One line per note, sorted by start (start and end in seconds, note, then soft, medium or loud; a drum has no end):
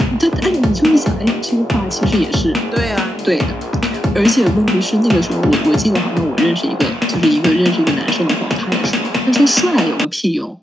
0.00 1.68 F1 medium
0.21 closed hi-hat medium
0.33 kick medium
0.42 snare soft
0.42 closed hi-hat medium
0.54 closed hi-hat medium
0.63 kick loud
0.63 closed hi-hat medium
0.85 snare soft
0.85 closed hi-hat medium
1.06 kick medium
1.06 closed hi-hat medium
1.27 snare soft
1.27 closed hi-hat medium
1.49 closed hi-hat medium
1.70 3.38 F#1 medium
1.70 kick loud
1.70 snare soft
1.70 closed hi-hat medium
1.91 closed hi-hat medium
2.03 kick loud
2.12 snare soft
2.12 closed hi-hat medium
2.24 closed hi-hat medium
2.34 kick loud
2.34 closed hi-hat medium
2.55 snare medium
2.55 closed hi-hat medium
2.76 kick medium
2.76 closed hi-hat medium
2.98 snare medium
2.98 closed hi-hat medium
3.19 closed hi-hat medium
3.40 5.08 A#1 medium
3.40 kick loud
3.40 snare medium
3.40 closed hi-hat medium
3.61 closed hi-hat medium
3.73 kick medium
3.83 snare medium
3.83 closed hi-hat medium
3.94 closed hi-hat medium
4.04 kick loud
4.04 closed hi-hat medium
4.25 snare medium
4.25 closed hi-hat medium
4.46 kick loud
4.46 closed hi-hat medium
4.68 snare medium
4.68 closed hi-hat medium
4.89 closed hi-hat medium
5.10 6.79 G#1 medium
5.10 kick loud
5.10 snare medium
5.10 closed hi-hat medium
5.31 closed hi-hat medium
5.43 kick loud
5.53 snare medium
5.53 closed hi-hat medium
5.65 closed hi-hat medium
5.74 kick loud
5.74 closed hi-hat medium
5.95 snare medium
5.95 closed hi-hat medium
6.17 kick medium
6.17 closed hi-hat medium
6.38 snare medium
6.38 closed hi-hat medium
6.59 closed hi-hat medium
6.80 8.49 F1 medium
6.80 kick loud
6.80 snare medium
6.80 closed hi-hat medium
7.02 snare medium
7.02 closed hi-hat medium
7.14 kick medium
7.23 snare medium
7.23 closed hi-hat medium
7.35 closed hi-hat medium
7.44 kick loud
7.44 snare medium
7.44 closed hi-hat medium
7.66 snare medium
7.66 closed hi-hat medium
7.87 kick loud
7.87 snare medium
7.87 closed hi-hat medium
8.08 snare medium
8.08 closed hi-hat medium
8.29 snare medium
8.29 closed hi-hat medium
8.51 10.05 F#1 medium
8.51 kick loud
8.51 snare medium
8.51 closed hi-hat medium
8.72 snare medium
8.72 closed hi-hat medium
8.84 kick loud
8.93 snare medium
8.93 closed hi-hat medium
9.05 closed hi-hat medium
9.14 kick loud
9.14 snare medium
9.14 closed hi-hat medium
9.36 snare medium
9.36 closed hi-hat medium
9.57 kick medium
9.57 snare medium
9.57 closed hi-hat medium
9.78 snare medium
9.78 closed hi-hat medium
10.00 snare medium
10.00 closed hi-hat medium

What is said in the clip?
她，哎，你就一想，哎，这个话其实也是对啊，对的。而且问题是，那个时候我我记得好像我认识一个，就是一个认识一个男生的朋友，他也说，他说帅有个屁用！